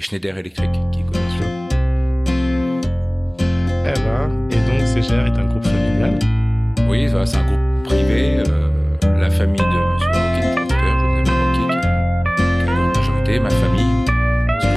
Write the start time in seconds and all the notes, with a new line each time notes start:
0.58 F1 F2
1.14 F3 A3 C4 F4
1.42 C4 F4
1.70 C2 C3
2.26 F3 A3 C4 F4
2.83 F1 F2
3.39 F1 F3 A3 C4 F4
3.67 C4 F4
3.95 G1 C3
4.51 A1 F3 A3 C4 F4
4.79 C4 F4
5.08 A#1 A#2
5.64 G1 F3 A#3 D4 F4
6.21 A1 A2
6.77 A#1 A#2
7.33 C2 C3
7.89 C2 G3 C4 D4 G4
8.45 D2 A2
9.02 E2 G2
9.58 F1 F2 C5
10.01 E5
10.13 F3 A3 C4 F4
10.42 C4 F4
10.57 D5
10.69 C2 C3 C5
11.25 F3 A3 C4 F4 C5
11.69 F5
11.83 F1 F2
12.26 D5
12.37 F1 F3 A3 C4 F4
12.68 C5
12.94 G1 C3
13.50 A1 F3 A3 C4 F4
13.78 C4 F4
14.06 A#1 A#2 D5
14.49 F5
14.62 G1 F3 A#3 D4 F4